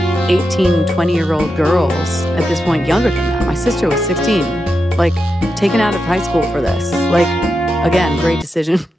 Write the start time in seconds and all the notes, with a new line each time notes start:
Already playing: F#2 C#3 A#3 C#4 F4 F#4
0.14 C4, high bongo, maracas
0.39 A#3 C#4 F#4, high bongo, short guiro, maracas
0.64 F#2 C#5, high bongo, short guiro, maracas
0.89 muted steel-string acoustic guitar stroke, high bongo, long guiro, claves, maracas
1.14 F#4, high bongo, maracas
1.39 F2 F3 A#3 C#4 F#4, high bongo, low bongo, short guiro, claves, maracas
1.65 F3 A#3 C#4 F#4, short guiro, maracas
1.89 C3 F3 A3 C4 F4, high bongo, long guiro, maracas
2.15 high bongo, maracas
2.40 F3 A3 C4 D#4 F4, high bongo, short guiro, claves, maracas
2.65 C2, high bongo, short guiro, maracas
2.90 F4 A4, muted steel-string acoustic guitar stroke, high bongo, long guiro, maracas
3.16 F4, high bongo, claves, maracas
3.40 A#1 F3 A3 C4 F4, high bongo, low bongo, short guiro, maracas
3.65 F3 A3 C4 C#4 F4, short guiro, maracas
3.90 F3 G#3 C#4 F4 G#4, high bongo, long guiro, claves, maracas
4.16 C#4 F4, high bongo, maracas
4.41 F3 G#3 C#4 F4, high bongo, short guiro, maracas
4.66 F2 C#5, high bongo, short guiro, maracas
4.91 muted steel-string acoustic guitar stroke, high bongo, long guiro, claves, maracas
5.16 G#4, high bongo, maracas
5.41 A#1 F3 G#3 C#4 F4, high bongo, low bongo, short guiro, claves, maracas
5.66 G#3 A#3 C#4 F4, short guiro, maracas
5.92 F3 A#3 C#4 F4, high bongo, long guiro, maracas
6.17 F4, high bongo
6.42 F3 A#3 C#4 F4, high bongo, short guiro, claves, maracas
6.66 F2 C#5, short guiro, maracas
6.92 C#4 F4, muted steel-string acoustic guitar stroke, high bongo, long guiro, maracas
7.17 C#4 F4 A#4, high bongo, claves
7.42 D#2 F3 A#3 C#4 F4, high bongo, low bongo, short guiro, maracas
7.68 A#3 C#4 F4 A#4, high bongo, short guiro, maracas
7.93 D#3 A#3 D#4 F#4, high bongo, long guiro, claves, maracas
8.17 A#3 D#4 D#5, high bongo, maracas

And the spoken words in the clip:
18, 20 year old girls at this point, younger than that. My sister was 16, like taken out of high school for this. Like, again, great decision.